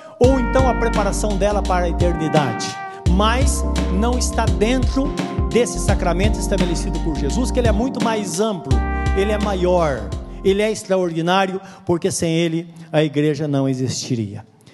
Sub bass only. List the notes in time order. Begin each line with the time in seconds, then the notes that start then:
0.24 G1
1.51 A#1
3.06 C2
4.34 C2
4.48 F1
5.75 F#1
5.89 G1
7.16 A#1
8.71 C2
9.98 C2
10.13 F1
11.40 E1